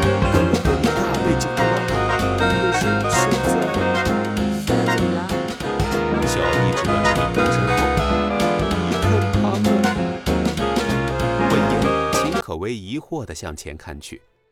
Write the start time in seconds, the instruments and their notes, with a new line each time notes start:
Already playing: trombone section A#3 C#4 G4, trumpet section F4 A#4 C#5 G5
0.02 upright bass G2, hollow-body jazz guitar D#3 C#4 G4, kick, ride
0.06 hollow-body jazz guitar C5
0.22 saxophone section G3 C#4 F4 C5, kick
0.33 upright bass F2, hollow-body jazz guitar D#3 C#4 G4 C5, hi-hat pedal
0.53 snare
0.64 upright bass D#2, hollow-body jazz guitar G#2 F#3 C4 F4, saxophone section F#3 C4 D#4 G#4, kick, crash
0.83 saxophone section F#3 C4 D#4 A#4, snare, ride
0.95 upright bass C#2, hollow-body jazz guitar G#2 F#3 C4 F4, hi-hat pedal
1.06 upright bass C2
1.14 upright bass G#1, grand piano F#3 A#3 C4 D#4 F4, saxophone section A#3 D#4 F#4 C5, ride
1.25 upright bass C2, hollow-body jazz guitar G#2 F#3 C4 F4, kick
1.56 upright bass A#1, hollow-body jazz guitar G#2 F#3 C4 F4, trumpet section F#4 C5 F5 A#5, kick, hi-hat pedal, ride
1.76 ride
1.88 upright bass G#1, hollow-body jazz guitar G#2 F#3 C4 F4, saxophone section C4 F#4 A#4 D#5, kick, ride
2.08 saxophone section C4 F#4 A#4 D#5, trumpet section F#4 C5 F5 A#5
2.19 upright bass F#1, hollow-body jazz guitar G#2 F#3 C4 F4, saxophone section C4 F#4 A#4 D#5, kick, hi-hat pedal, ride
2.38 grand piano F#3 A#3 C4 D#4 F4, saxophone section D#4 A#4 C5 F5, ride
2.50 upright bass A#1, hollow-body jazz guitar G#2 F#3 C4 F4, kick, ride
2.72 saxophone section D#4 A#4 C5 F#5
2.81 upright bass G#1, hollow-body jazz guitar G#2 F#3 C4 F4, saxophone section D#4 A#4 C5 F5, kick, hi-hat pedal, ride
3.00 saxophone section C4 F#4 A#4 D#5, ride
3.12 upright bass C2, hollow-body jazz guitar G#2 F#3 C4 F4, saxophone section A#3 D#4 F#4 C#5, trumpet section F#4 C5 F5 A#5, kick, ride
3.31 saxophone section A#3 D#4 F#4 C5, snare, ride
3.43 upright bass D#2, hollow-body jazz guitar G#2 F#3 C4 F4, grand piano F#3 A#3 C4 D#4 F4, hi-hat pedal
3.62 saxophone section A#3 D#4 F#4 C#5, ride
3.74 upright bass F#2, hollow-body jazz guitar G#2 F#3 C4, grand piano F#3 A#3 C4 D#4 F#4, saxophone section A#3 D#4 F#4 C5, kick, ride
3.79 hollow-body jazz guitar F4
3.93 trumpet section F#4 C5 F5 C6, snare
4.05 upright bass G#2, hollow-body jazz guitar G#2 F#3 C4 F4, saxophone section F#3 C4 D#4 A#4, kick, hi-hat pedal, ride
4.24 ride
4.36 upright bass D#2, hollow-body jazz guitar G#2 F#3 C4 F4, kick, ride
4.67 hollow-body jazz guitar G#2 F#3 C4 F4, upright bass A#2, grand piano F#3 A#3 C4 D#4 F4, kick, hi-hat pedal, ride
4.86 trumpet section F#4 C5 F5 A#5, ride
4.98 upright bass F#2, hollow-body jazz guitar G#2 F#3 C4, kick, ride
5.02 hollow-body jazz guitar F4
5.29 upright bass D#2, hollow-body jazz guitar G#2 F#3 C4 F4, kick, hi-hat pedal, ride
5.48 muted upright bass stroke, snare, ride
5.60 upright bass C#2, hollow-body jazz guitar C#3 B3 F4, saxophone section F3 B3 D#4 G#4, kick, ride
5.64 hollow-body jazz guitar A#4
5.79 saxophone section G#3 D#4 F4 A#4, kick, crash
5.91 upright bass D#2, hollow-body jazz guitar C#3 B3 F4 A#4, hi-hat pedal
6.11 grand piano G#3 A#3 B3 D#4 F4, saxophone section G#3 D#4 F4 B4
6.22 upright bass A#1, hollow-body jazz guitar C#3 B3 F4 A#4, kick, ride
6.42 trumpet section F4 B4 D#5 A#5
6.53 upright bass B1, hollow-body jazz guitar C#3 B3 F4 A#4, kick, hi-hat pedal, ride
6.72 saxophone section B3 F4 G#4 C#5, ride
6.84 upright bass G#1, hollow-body jazz guitar C#3 B3 F4 A#4, saxophone section B3 F4 G#4 D#5, kick, ride
7.04 trumpet section F4 B4 D#5 A#5, kick
7.15 upright bass A#1, hollow-body jazz guitar C#3 B3 F4 A#4, saxophone section B3 F4 G#4 D#5, kick, hi-hat pedal, ride
7.34 grand piano G#3 A#3 B3 D#4 F4, saxophone section D#4 G#4 B4 F5, ride
7.46 upright bass B1, hollow-body jazz guitar C#3 B3 F4, kick, ride
7.50 hollow-body jazz guitar A#4
7.67 saxophone section D#4 G#4 B4 F#5
7.77 upright bass C#2, hollow-body jazz guitar C#3 B3 F4 A#4, kick, hi-hat pedal, ride
7.97 saxophone section D4 G#4 B4 E5, kick, crash
8.09 upright bass D2, hollow-body jazz guitar D3 G#3 B3 F4, grand piano D3 G#3 B3 D4 F4
8.29 saxophone section B3 F4 G#4 D5
8.40 upright bass E2, hollow-body jazz guitar D3 G#3 B3 F4, kick, snare, hi-hat pedal, ride
8.59 saxophone section C#4 G4 A#4 E5, kick, ride
8.71 upright bass F2, hollow-body jazz guitar D3 G#3 B3 F4, saxophone section B3 F4 G#4 D5, kick, ride
8.91 saxophone section C#4 G4 A#4 E5, snare
9.02 upright bass G2, hollow-body jazz guitar D3 G#3 B3 F4, saxophone section D4 G#4 B4 F5, kick, hi-hat pedal, ride
9.21 ride
9.33 hollow-body jazz guitar G#2 F#3 C4 F4, upright bass G#2, kick, ride
9.53 snare
9.64 upright bass F#2, hollow-body jazz guitar G#2 F#3 C4 F4, kick, hi-hat pedal, ride
9.84 trumpet section F4 A#4 C5 F#5, snare, ride
9.95 upright bass F2, hollow-body jazz guitar G#2 F#3 C4 F4, kick
10.14 muted upright bass stroke
10.26 upright bass D#2, hollow-body jazz guitar G#2 F#3 C4 F4, grand piano F#3 A#3 C4 D#4 F4, kick, hi-hat pedal, ride
10.45 snare, ride
10.57 upright bass C#2, hollow-body jazz guitar A#2 G#3 C#4 F4, saxophone section F3 A#3 C#4 G#4, kick, ride
10.76 saxophone section G#3 C#4 F4 A#4, snare, ride
10.88 upright bass C2, hollow-body jazz guitar A#2 G#3 C#4 F4, hi-hat pedal
11.07 saxophone section A#3 F4 G#4 C5, ride
11.19 upright bass A#1, hollow-body jazz guitar A#2 G#3 C#4 F4, kick, ride
11.39 grand piano G#3 A#3 C4 C#4 F4, trumpet section C#4 F4 A#4 G#5
11.50 upright bass G#1, hollow-body jazz guitar A#2 G#3 C#4 F4, kick, hi-hat pedal, ride
11.70 ride
11.82 upright bass D#2, hollow-body jazz guitar D#3 C#4 G4 C5, saxophone section C#4 G4 A#4 D#5, kick, ride
12.13 upright bass C#2, hollow-body jazz guitar D#3 C#4 G4 C5, saxophone section C#4 G4 A#4 D#5, kick, hi-hat pedal, ride
12.24 snare
12.32 saxophone section C#4 G4 A#4 F5, snare, ride